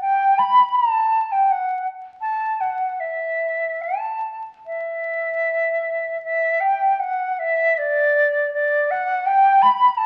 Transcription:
0.01 G5
0.38 B5
0.76 A5
1.32 G5
1.51 F#5
2.21 A5
2.60 F#5
3.00 E5
3.82 A5
4.66 E5
6.24 E5
6.60 G5
6.99 F#5
7.32 F#5
7.39 E5
7.78 D5
8.54 D5
8.91 F#5
9.26 G5
9.62 B5
9.97 A5

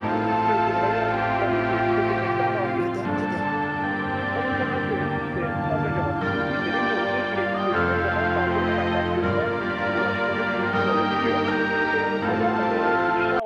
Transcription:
0.00 A1 A2 A3 C4 F4 A4 C5 F5 A5
0.37 A3 C5
0.74 C4 F4 D5
1.11 F4 G4 C5 G5
1.48 A2 G4 G5
1.87 A3 F4
2.25 F1 C4 D#5
2.64 F4 C5 F5
3.03 G1 G2 A#3 D4 A4 D5 G5 A5
3.13 G2
3.20 G2
3.28 G2
3.36 G2
3.43 G2 D3 D5
3.51 G2
3.60 G2
3.66 G2
3.74 G2
3.81 G2 A#3 C4 D4 G4 A#4 G5
3.90 G2
3.98 G2
4.05 G2
4.12 G2
4.19 G2 D4 D5
4.27 G2
4.35 G2
4.43 G2
4.51 G2
4.59 G2 D3
4.67 G2
4.75 G2
4.82 G2
4.90 G2
4.99 G2 D3 A#3 D5
5.08 G2
5.16 G2
5.25 G2
5.33 G2
5.41 G2 A#3 D4 F5 A5
5.48 G2
5.56 G2
5.63 G2
5.71 G2
5.79 G2 D5
5.83 D4
5.87 G2
5.95 G2
6.02 G2
6.11 G2
6.20 G1 G2 G3 A#3 F4 A#4 D5 G5 F6
6.40 F4
6.60 D5
6.79 F4
6.97 F4 A#4
7.17 F4
7.36 D5 F5
7.54 F4 D#5 G5
7.73 F1 F2 A3 C4 A4 C5 F5 F6
7.93 F4
8.11 F4 A4
8.31 F4
8.48 F4 G4 C5 D#5
8.67 F4
8.86 A4
9.05 F4
9.22 G1 G2 G3 A#3 A#4 D5 F6
9.43 F4
9.60 G4
9.78 F4
9.97 F4 A#4
10.16 F4
10.35 F4 G4
10.54 F4
10.73 G2 D#4 A#4 D#5 G5 D#6
10.92 D#4
11.11 G4
11.29 D#4
11.48 D#4 A#4 G5 A#5
11.67 D#4
11.84 G4
12.04 D#4
12.22 A1 A2 A3 C4 F4 A4 F5 A5 F6
12.41 F4
12.61 G4 C5
12.79 F4
12.97 F3 F4 C5
13.16 F4
13.35 D#4 C5 D#5 G5

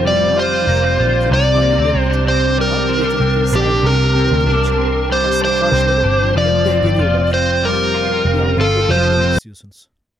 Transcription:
Already playing: F1 F3 C4 F4
0.05 G3 D5
0.37 F4 C5
0.67 F1 A#3
0.83 C4
0.99 A#1 F4
1.30 C2 C3 D5
1.62 A#3
1.78 D2 C4
1.94 C2 C4
2.01 C5
2.10 D4
2.26 C4 C5
2.57 G3 A#4
2.89 C4
3.04 D4
3.20 C2 C4
3.52 A#1 D4 G4
3.83 C2 C3 A#4
4.16 C4
4.32 D2
4.47 C2 D4
4.78 C4
5.10 G3 C5
5.40 D4
5.45 C5
5.72 C2 C4
6.03 G1 D4
6.35 F1 F3 D5
6.67 C4
6.83 G1
6.98 F1 F4
7.31 C4 C5
7.63 G3 A#4
7.94 F4
8.25 F1 C4
8.57 G1 F4 A4
8.89 F1 F3 C5
9.20 C4

